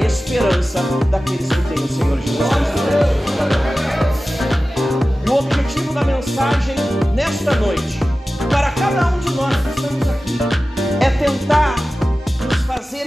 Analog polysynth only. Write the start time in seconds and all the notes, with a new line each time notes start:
0.01 A#3 C4 D#4 G4 C5
0.40 A#3 C4 D#4 G4 C5
0.76 A#3 D4 D#4 G4 C5
1.01 A#3 D4 D#4 G4 D5
1.51 A#3 D4 D#4 G4 C5
1.65 A#3 D4 D#4 G4 D#5
2.01 A#3 D4 F4 A4 D5
2.40 A#3 D4 F4 A4 D5
2.76 A#3 D4 F4 G4 D5
3.01 F4 G4 F5
3.50 A#3 D4 F4 G4 D5
3.64 A#3 D4 F4 G4 G5
4.00 A#3 C4 D#4 G4 C5
4.39 A#3 C4 D#4 G4 C5
4.76 A#3 D4 D#4 G4 C5
5.01 A#3 D4 D#4 G4 D5
5.51 A#3 D4 D#4 G4 C5
5.64 A#3 D4 D#4 G4 D#5
6.01 A#3 D4 F4 A4 D5
6.40 A#3 D4 F4 A4 D5
6.77 A#3 D4 F4 G4 D5
7.02 A#3 D4 F4 G4 F5
7.52 A#3 D4 F4 G4 D5
7.65 A#3 D4 F4 G4 G5
8.02 A#3 C4 D#4 G4 C5
8.40 A#3 C4 D#4 G4 C5
8.76 A#3 D4 D#4 G4 C5
9.01 A#3 D4 D#4 G4 D5
9.51 A#3 D4 D#4 G4 C5
9.65 A#3 D4 D#4 G4 D#5
10.01 A#3 D4 F4 A4 D5
10.40 A#3 D4 F4 A4 D5
10.77 A#3 D4 F4 G4 D5
11.02 A#3 D4 F4 G4 F5
11.51 A#3 D4 F4 G4 D5
11.65 A#3 D4 F4 G4 G5
12.01 A#3 C4 D#4 G4 C5
12.40 A#3 C4 D#4 G4 C5